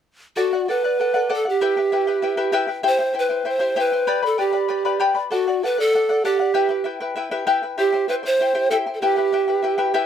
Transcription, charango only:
0.36 A4 D5 F#5
0.53 D5 F#5
0.68 A4 D5 F#5
0.84 D5 F#5
0.99 A4 D5 F#5
1.14 A4 D5 F#5
1.30 A4 D5 F#5
1.45 D5 F#5
1.61 E4 G4 B4 E5 G5
1.77 E4 B4 G5
1.92 E4 B4 E5 G5
2.07 E4 B4 G5
2.22 E4 B4 E5 G5
2.37 E4 G4 B4 E5 G5
2.52 E4 G4 B4 E5 G5
2.67 E4 B4 G5
2.83 E4 G4 C5 E5 G5
2.99 E4 C5 G5
3.13 E4 C5 E5 G5
3.29 E4 C5 G5
3.45 E4 C5 E5 G5
3.59 E4 G4 C5 E5 G5
3.76 E4 G4 C5 E5 G5
3.92 E4 C5 G5
4.07 G4 B4 D5 G5 B5
4.23 B4 D5 B5
4.38 B4 D5 G5 B5
4.53 B4 D5 B5
4.68 B4 D5 G5 B5
4.85 G4 B4 D5 G5 B5
5.00 G4 B4 D5 G5 B5
5.15 B4 D5 B5
5.31 A4 D5 F#5
5.48 D5 F#5
5.63 A4 D5 F#5
5.78 D5 F#5
5.94 A4 D5 F#5
6.09 A4 D5 F#5
6.25 A4 D5 F#5
6.39 D5 F#5
6.54 E4 G4 B4 E5 G5
6.69 E4 B4 G5
6.84 E4 B4 E5 G5
7.00 E4 B4 G5
7.16 E4 B4 E5 G5
7.31 E4 G4 B4 E5 G5
7.47 E4 G4 B4 E5 G5
7.63 E4 B4 G5
7.78 E4 G4 C5 E5 G5
7.92 E4 C5 G5
8.08 E4 C5 E5 G5
8.23 E4 C5 G5
8.40 E4 C5 E5 G5
8.55 E4 G4 C5 E5 G5
8.70 E4 G4 C5 E5 G5
8.86 E4 C5 G5
9.02 E4 G4 B4 E5 G5
9.17 E4 B4 G5
9.33 E4 B4 E5 G5
9.48 E4 B4 G5
9.62 E4 B4 E5 G5
9.78 E4 G4 B4 E5 G5
9.94 E4 G4 B4 E5 G5

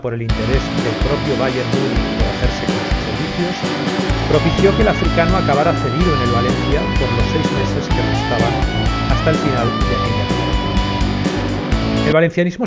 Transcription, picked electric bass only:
4.10 A1
4.58 C#2
4.94 A1
5.29 A1
5.65 A1
6.01 G1
6.48 B1
6.85 G1
7.20 G1
7.56 G1
7.91 A1
8.39 C#2
8.75 A1
9.10 A1
9.46 A1
9.82 G1
10.29 B1
10.64 G1
11.01 G1
11.36 G1
11.72 A1

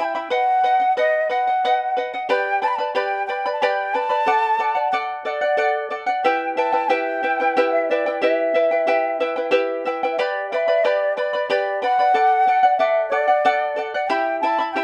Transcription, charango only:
Already playing: G5
0.00 E4 E5 B5
0.15 E4 E5 B5
0.30 B4 D#5 F#5
0.64 B4 D#5 F#5
0.80 D#5 F#5
0.97 B4 D#5 F#5
1.29 B4 D#5 F#5
1.47 D#5 F#5
1.65 B4 D#5 F#5
1.97 B4 D#5 F#5
2.14 D#5 F#5
2.29 G4 B4 D5 G5 B5
2.62 B4 D5 G5 B5
2.78 B4 D5 B5
2.95 G4 B4 D5 G5 B5
3.29 B4 D5 G5 B5
3.46 B4 D5 B5
3.62 G4 B4 D5 G5 B5
3.94 B4 D5 G5 B5
4.10 B4 D5 B5
4.26 A4 D5 F#5
4.59 A4 D5 F#5
4.75 D5 F#5
4.93 A4 D5 F#5
5.25 A4 D5 F#5
5.41 D5 F#5
5.57 A4 D5 F#5
5.90 A4 D5 F#5
6.07 D5 F#5
6.24 E4 G4 B4 E5 G5
6.57 E4 B4 E5 G5
6.72 E4 B4 G5
6.89 E4 G4 B4 E5 G5
7.23 E4 B4 E5 G5
7.40 E4 B4 G5
7.57 E4 G4 B4 E5 G5
7.91 E4 B4 E5 G5
8.06 E4 B4 G5
8.22 E4 G4 B4 E5 G5
8.54 E4 B4 E5 G5
8.71 E4 B4 G5
8.87 E4 G4 B4 E5 G5
9.20 E4 B4 E5 G5
9.36 E4 B4 G5
9.51 E4 G4 B4 E5 G5
9.85 E4 B4 E5 G5
10.03 E4 B4 G5
10.19 G4 B4 D5 G5 B5
10.52 B4 D5 G5 B5
10.68 B4 D5 B5
10.84 G4 B4 D5 G5 B5
11.17 B4 D5 G5 B5
11.33 B4 D5 B5
11.50 G4 B4 D5 G5 B5
11.82 B4 D5 G5 B5
11.99 B4 D5 B5
12.14 A4 D5 F#5
12.47 A4 D5 F#5
12.63 D5 F#5
12.79 A4 D5 F#5
13.12 A4 D5 F#5
13.28 D5 F#5
13.45 A4 D5 F#5
13.76 A4 D5 F#5
13.94 D5 F#5
14.09 E4 G4 E5 G5 B5
14.43 E4 E5 G5 B5
14.59 E4 E5 B5
14.76 E4 G4 E5 G5 B5

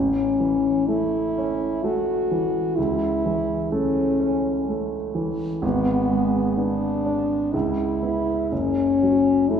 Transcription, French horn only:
Already playing: C#4
0.88 E4
1.83 F#4
2.76 E4
3.72 C#4
5.64 B3
6.57 D4
7.53 E4
8.52 C#4
9.49 E4

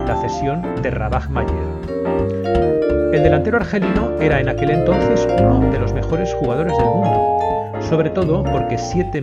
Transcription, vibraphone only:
0.11 A5
0.33 F5
1.88 C#4 G4 A#4 C#5
2.44 F4 A#4 C#5 F5
2.62 D#4 G4 A#4 D#5
2.82 D4 F4 A4 D5
3.16 F4 C5 D5 F5
4.00 D4 F4 A4 D5
4.58 F4 F5
4.74 D#4 A4 C5 D#5
4.94 D4 F#4 A#4 D5
5.29 F4 C5 D5 F5
6.13 G4 A#4 D5 G5
6.69 A#4 F5 G5 A#5
6.84 A4 D5 F5 A5
7.05 G#4 D#5 F5 G#5
7.41 A4 D#5 F5 A5
7.91 D#5
8.26 C#5
8.47 F5
8.82 G5

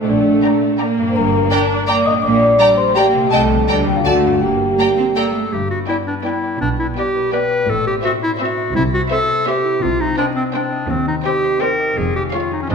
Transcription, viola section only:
Already playing: A3
0.81 A#3
1.51 D4
1.87 A#3
2.24 A#3
2.60 G3
2.96 A#3
3.32 A3
3.68 G3
4.05 A3
4.42 A#3
5.89 B3
6.25 B3
6.98 B3
7.33 B3
8.05 C4
8.40 C4
9.12 C4
9.47 C4
10.19 C4
10.54 C4
11.26 C4
11.62 C4
12.34 G#3
12.70 A3

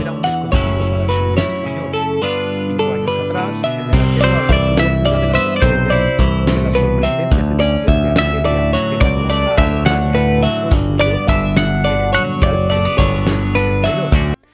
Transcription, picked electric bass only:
0.53 F#1
3.93 C2
4.49 C2
5.62 B1
6.19 C2
7.32 D2
7.88 D2
9.01 C#2
9.58 D2
10.72 G1
11.28 G1
12.42 F#1
12.99 G1
14.12 D2

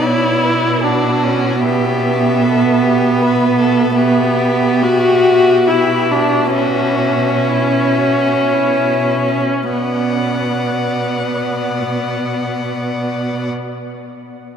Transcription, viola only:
0.02 E4
0.84 D4
1.24 C#4
1.63 B3
3.96 B3
4.83 F#4
5.68 E4
6.11 D4
6.54 C#4
9.73 B3

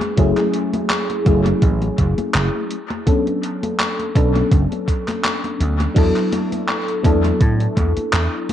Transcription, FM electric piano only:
Already playing: G#3 B3 C#4 E4 G#4
0.16 F#3 A3 C#4 E4 G#4
1.25 F#3 A3 C#4 E4 G#4
3.06 F#3 B3 C#4 D4 A4
4.15 F#3 B3 C#4 D4 A4
5.94 F#3 B3 D4 E4 A4
7.03 F#3 B3 D4 E4 A4

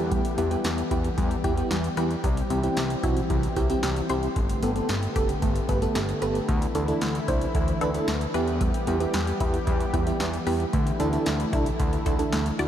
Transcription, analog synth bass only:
Already playing: E2
0.38 E2
0.64 E2
0.91 E2
1.18 E2
1.44 E2
1.71 E2
1.97 E2
2.24 C2
2.50 C2
2.77 C2
3.03 B1
3.30 C2
3.57 C2
3.83 C2
4.10 C2
4.36 G1
4.63 G1
4.89 G1
5.16 F#1
5.42 G1
5.69 G1
5.96 G1
6.22 G1
6.49 D2
6.75 D2
7.02 D2
7.28 C2
7.55 D2
7.81 D2
8.08 D2
8.34 E2
8.88 E2
9.14 E2
9.40 E2
9.67 E2
9.94 E2
10.21 E2
10.47 E2
10.73 D2
11.00 D2
11.26 D2
11.53 C2
11.80 D2
12.06 D2
12.33 D2
12.59 D2

